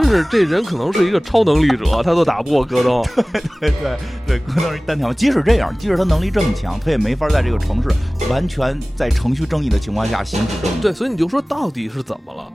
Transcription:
<<
  \new Staff \with { instrumentName = "Upright bass" } { \clef bass \time 6/8 \key b \mixolydian \tempo 4. = 66 r2. | r2. | b,,4 b,,2 | fis,,4 fis,,2 |
e,,4 e,,2 | b,,4 b,,2 | }
  \new DrumStaff \with { instrumentName = "Drums" } \drummode { \time 6/8 <hh bd>8 hh8 hh8 <hh ss>8 hh8 <hh bd>8 | <hh bd>8 hh8 hh8 <hh ss>8 <hh ss>8 hh8 | <cymc bd>8 hh8 <hh bd>8 <hh ss>8 hh8 hh8 | <hh bd>8 hh8 <hh bd>8 <hh ss>8 <hh ss>8 hh8 |
<hh bd>8 hh8 <hh bd>8 <hh ss>8 hh8 hh8 | <hh bd>8 hh8 <hh bd>8 sn8 sn16 sn16 sn8 | }
>>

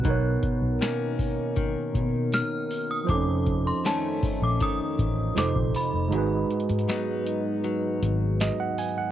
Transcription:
<<
  \new Staff \with { instrumentName = "Synth bell" } { \time 4/4 \key gis \dorian \tempo 4 = 79 fis'''8 r2 r8 eis'''8. dis'''16 | d'''8. c'''16 a''8. d'''16 ees'''4 d'''8 b''8~ | b''8 r2. r8 | }
  \new Staff \with { instrumentName = "Tine electric piano" } { \time 4/4 \key gis \dorian <b, b dis' ais' cis''>1 | <f des' ees' a' c''>2. <c f ees' a' c''>4 | <gis dis' fis' gis' b'>2. dis''16 fis''16 gis''16 fis''16 | }
  \new Staff \with { instrumentName = "French horn section" } { \time 4/4 \key gis \dorian <b, dis' ais'>1 | <f a ees'>1 | <gis fis' b'>1 | }
  \new Staff \with { instrumentName = "Clean electric guitar" } { \clef bass \time 4/4 \key gis \dorian b,4 <dis ais cis'>4 dis2 | f,4 <ees a des'>4 ees4 f,4 | gis,4 <fis b dis'>4 fis2 | }
  \new Staff \with { instrumentName = "Fingered electric bass" } { \clef bass \time 4/4 \key gis \dorian b,,8 r16 b,,16 r4. b,8. r8. | f,,4 r8. ais,,16 r8 a,,8 f,,16 ais,,16 r16 f,,16 | gis,,8 r16 gis,16 r4. gis,,8. r8. | }
  \new DrumStaff \with { instrumentName = "Drums" } \drummode { \time 4/4 <hh bd>8 <hh bd>8 <hh sn>8 <hho bd>8 <hh bd>8 <hh bd>8 <hh sn>8 hho8 | <hh bd>8 <hh bd>8 <hh sn>8 <hho bd>8 <hh bd>8 <hh bd>8 <hh sn>16 bd16 hho8 | hh8 hh32 hh32 hh32 hh32 <hh sn>8 hh8 hh8 hh8 <hh sn>8 hho8 | }
>>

